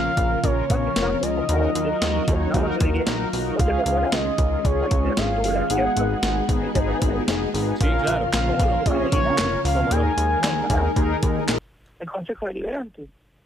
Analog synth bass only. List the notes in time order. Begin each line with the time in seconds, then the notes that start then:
0.17 A#1
0.44 A#1
0.70 A#1
0.96 F1
1.23 C#2
1.49 D#2
1.75 D#2
2.01 D#2
2.28 D#2
2.54 D#2
2.81 D#2
3.07 A#1
3.33 B1
3.59 C#2
3.86 C#2
4.12 C#2
4.38 C#2
4.65 C#2
4.91 C#2
5.17 G#1
5.44 F#1
5.70 G#1
5.96 G#1
6.23 G#1
6.49 G#1
6.75 G#1
7.02 G#1
7.28 F1
7.54 G#1
7.81 A#1
8.07 A#1
8.33 A#1
8.60 A#1
8.86 A#1
9.12 A#1
9.38 F1
9.65 C#2
9.91 D#2
10.17 D#2
10.44 D#2
10.70 D#2
10.96 D#2
11.23 D#2
11.49 A#1